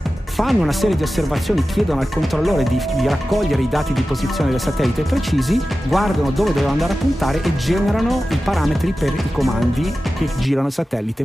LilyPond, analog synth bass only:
\new Staff \with { instrumentName = "Analog synth bass" } { \clef bass \time 4/4 \key e \minor \tempo 4 = 138 r16 e,,16 e,,16 e,,16 r16 e,,16 e,,16 e,,16 r16 e,,16 e,,16 e,,16 r16 e,,16 e,16 e,,16 | r16 e,,16 e,,16 e,,16 r16 e,,16 e,,16 e,,16 r16 e,,16 e,,16 e,,16 r16 e,,16 d,,16 e,,16 | r16 e,,16 e,,16 e,,16 r16 e,,16 e,,16 e,,16 r16 e,,16 e,,16 e,,16 r16 e,,16 e,16 e,,16 | r16 e,,16 e,,16 e,,16 r16 e,,16 e,,16 e,,16 r16 e,,16 e,,16 e,,16 r16 d,,16 e,,16 fis,,16 |
r16 e,,16 e,,16 e,,16 r16 e,,16 e,,16 e,,16 r16 e,,16 e,,16 e,,16 r16 e,,16 e,16 e,,16 | r16 e,,16 e,,16 e,,16 r16 e,,16 e,,16 e,,16 r16 e,,16 e,,16 e,,16 r16 e,,16 d,,16 e,,16 | }